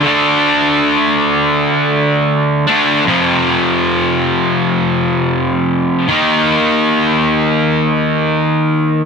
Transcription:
0.04 2.66 D3 medium
0.04 2.67 A3 loud
0.04 2.66 D4 loud
2.67 3.06 D3 medium
2.67 3.05 A3 medium
2.67 3.04 D4 medium
3.06 6.06 F2 medium
3.06 6.08 C3 medium
3.06 6.08 F3 loud
6.08 9.06 D#3 medium
6.08 9.06 A#3 loud
6.12 9.06 D#4 loud

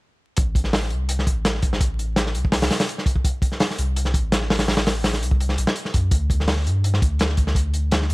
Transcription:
0.37 0.93 A1 medium
0.37 kick loud
0.37 closed hi-hat medium
0.55 kick medium
0.55 closed hi-hat medium
0.64 snare soft
0.73 snare loud
0.73 open hi-hat medium
0.83 snare soft
0.90 1.26 C2 medium
0.90 closed hi-hat medium
1.09 closed hi-hat medium
1.19 snare soft
1.27 1.61 A1 medium
1.27 kick medium
1.27 closed hi-hat medium
1.45 snare loud
1.45 closed hi-hat medium
1.55 snare soft
1.62 2.36 A1 medium
1.62 kick loud
1.62 closed hi-hat medium
1.73 snare medium
1.81 kick loud
1.81 closed hi-hat medium
1.99 closed hi-hat medium
2.16 snare loud
2.16 closed hi-hat medium
2.26 snare soft
2.35 2.69 C2 medium
2.35 closed hi-hat medium
2.45 kick medium
2.52 snare loud
2.52 open hi-hat medium
2.61 snare loud
2.61 open hi-hat medium
2.70 snare loud
2.70 open hi-hat medium
2.80 snare medium
2.80 open hi-hat medium
2.89 closed hi-hat medium
2.98 snare soft
3.06 kick medium
3.06 closed hi-hat medium
3.16 kick medium
3.24 kick loud
3.24 closed hi-hat medium
3.42 kick medium
3.42 closed hi-hat medium
3.52 snare soft
3.60 snare loud
3.60 open hi-hat medium
3.71 snare soft
3.78 4.13 C2 medium
3.78 closed hi-hat medium
3.96 closed hi-hat medium
4.05 snare soft
4.14 5.24 A1 medium
4.14 kick medium
4.14 closed hi-hat medium
4.32 snare loud
4.32 closed hi-hat medium
4.41 snare soft
4.50 snare loud
4.50 open hi-hat medium
4.59 snare medium
4.59 open hi-hat medium
4.68 snare medium
4.68 open hi-hat medium
4.77 snare loud
4.77 open hi-hat medium
4.86 snare loud
4.86 open hi-hat medium
5.04 snare medium
5.04 open hi-hat medium
5.13 snare soft
5.22 5.57 C2 medium
5.22 closed hi-hat medium
5.31 kick loud
5.41 closed hi-hat medium
5.49 snare soft
5.58 5.66 B1 medium
5.58 closed hi-hat medium
5.67 snare loud
5.76 closed hi-hat medium
5.85 snare soft
5.94 6.10 F#2 medium
5.94 kick medium
5.94 closed hi-hat medium
6.11 6.67 D2 loud
6.11 kick loud
6.11 closed hi-hat medium
6.30 kick loud
6.30 closed hi-hat medium
6.40 snare soft
6.48 snare loud
6.48 open hi-hat medium
6.56 snare soft
6.66 7.00 G2 loud
6.66 closed hi-hat medium
6.84 closed hi-hat medium
6.94 snare soft
7.02 7.37 D2 medium
7.02 kick loud
7.02 closed hi-hat medium
7.19 snare loud
7.19 closed hi-hat medium
7.29 snare soft
7.37 8.11 D2 medium
7.37 kick medium
7.37 closed hi-hat medium
7.47 snare soft
7.55 kick loud
7.55 closed hi-hat medium
7.74 closed hi-hat medium
7.91 snare loud
7.91 closed hi-hat medium
8.02 snare soft
8.10 8.13 G2 medium
8.10 closed hi-hat medium

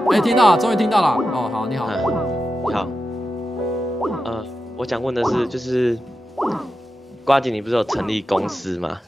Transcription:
0.00 1.92 D2 medium
0.00 0.34 C4 medium
0.00 1.99 E4 medium
0.00 0.32 F#4 medium
0.00 0.28 G#4 medium
0.00 0.28 C5 medium
0.00 0.28 E5 medium
0.00 0.31 G#5 loud
0.30 0.97 C4 soft
0.30 1.91 F#4 medium
0.30 1.90 B4 medium
0.30 1.91 D5 medium
0.30 1.94 F#5 medium
0.74 1.39 A3 soft
1.14 1.80 C4 soft
1.57 1.96 A3 soft
1.95 5.77 E2 soft
1.95 5.76 B2 soft
1.95 5.74 E5 medium
3.56 7.35 G#4 soft
3.56 7.38 B4 soft
3.60 7.39 C#5 soft

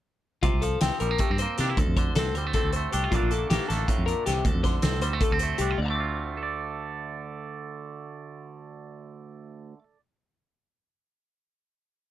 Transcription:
0.43 0.51 C2 medium
0.43 0.63 C3 medium
0.43 0.63 F4 medium
0.43 kick loud
0.43 closed hi-hat medium
0.54 0.76 C2 medium
0.62 1.98 F3 soft
0.62 0.81 A4 medium
0.62 closed hi-hat medium
0.81 0.90 C2 medium
0.81 1.20 C4 medium
0.81 1.00 G4 medium
0.81 snare loud
0.81 closed hi-hat medium
1.00 1.16 A#1 medium
1.00 1.11 G3 soft
1.00 1.20 A#4 medium
1.00 closed hi-hat medium
1.11 1.40 A#3 soft
1.18 1.31 A3 medium
1.18 1.39 G4 medium
1.18 kick medium
1.18 closed hi-hat medium
1.30 1.45 G2 medium
1.30 1.78 C4 soft
1.38 1.77 A#3 soft
1.38 1.58 C5 medium
1.38 closed hi-hat medium
1.58 1.74 C3 medium
1.58 1.69 D4 soft
1.58 1.77 G4 medium
1.58 snare soft
1.58 closed hi-hat medium
1.69 1.79 E4 soft
1.77 1.85 D2 medium
1.77 3.12 D2 medium
1.77 1.97 A4 medium
1.77 kick medium
1.77 closed hi-hat medium
1.87 2.10 F2 medium
1.97 3.12 D3 soft
1.97 2.15 C5 medium
1.97 kick medium
1.97 closed hi-hat medium
2.15 2.35 C2 medium
2.15 2.55 C4 medium
2.15 2.35 A4 medium
2.15 snare loud
2.15 closed hi-hat medium
2.35 2.58 D2 medium
2.35 2.47 G3 soft
2.35 2.54 C5 medium
2.35 closed hi-hat soft
2.47 2.75 A3 soft
2.53 3.10 C4 soft
2.53 2.73 A4 medium
2.53 kick medium
2.53 snare soft
2.53 closed hi-hat medium
2.64 2.86 D2 medium
2.73 3.14 A3 medium
2.73 2.92 C5 medium
2.73 closed hi-hat medium
2.92 3.08 C2 medium
2.92 3.04 D4 soft
2.92 3.12 G4 medium
2.92 closed hi-hat soft
3.04 3.13 F4 soft
3.11 3.19 A#1 medium
3.11 3.31 A#2 medium
3.11 3.32 D3 medium
3.11 3.71 A3 soft
3.11 3.52 A#3 medium
3.11 3.31 F4 medium
3.11 kick medium
3.11 closed hi-hat medium
3.16 5.60 D4 medium
3.22 3.44 A#1 medium
3.31 4.62 D3 soft
3.31 3.49 A4 medium
3.31 closed hi-hat medium
3.50 3.58 A#1 medium
3.50 4.45 A#3 medium
3.50 3.68 G4 medium
3.50 snare loud
3.50 closed hi-hat medium
3.69 3.85 A1 medium
3.69 5.02 A3 soft
3.69 3.87 A4 medium
3.69 snare soft
3.69 closed hi-hat medium
3.87 4.07 A2 medium
3.87 4.06 F4 medium
3.87 kick medium
3.87 closed hi-hat medium
3.98 4.13 F2 medium
4.06 4.27 A#2 medium
4.06 4.26 A#4 medium
4.06 closed hi-hat medium
4.26 4.42 C2 medium
4.26 4.46 C3 medium
4.26 4.45 G4 medium
4.26 snare soft
4.26 closed hi-hat medium
4.45 4.53 D2 medium
4.45 5.79 D2 medium
4.45 4.63 A4 medium
4.45 kick medium
4.45 closed hi-hat medium
4.55 4.77 F2 medium
4.63 5.84 D3 soft
4.63 4.83 C5 medium
4.63 kick medium
4.63 snare soft
4.63 closed hi-hat medium
4.82 5.02 C2 medium
4.82 5.21 C4 medium
4.82 5.02 A4 medium
4.82 snare loud
4.82 closed hi-hat medium
5.02 5.24 D2 medium
5.02 5.13 G3 medium
5.02 5.21 C5 medium
5.02 closed hi-hat medium
5.13 5.22 A3 soft
5.21 5.32 A3 medium
5.21 5.40 A4 medium
5.21 kick medium
5.21 closed hi-hat medium
5.31 5.53 D2 medium
5.31 5.79 C4 soft
5.39 5.78 A3 medium
5.39 5.59 C5 medium
5.39 closed hi-hat medium
5.58 5.74 C2 medium
5.58 5.71 D4 soft
5.58 5.78 G4 medium
5.58 closed hi-hat medium
5.71 5.80 F4 soft
5.78 9.67 D2 medium
5.78 9.73 D2 medium
5.78 5.82 D5 medium
5.82 9.78 D3 soft
5.82 5.86 F5 medium
5.82 5.89 A5 medium
5.90 9.83 A3 medium
5.90 9.79 D6 medium
5.95 6.37 C4 soft
6.00 6.42 F4 soft
6.37 9.97 A4 medium
6.43 10.00 D5 medium

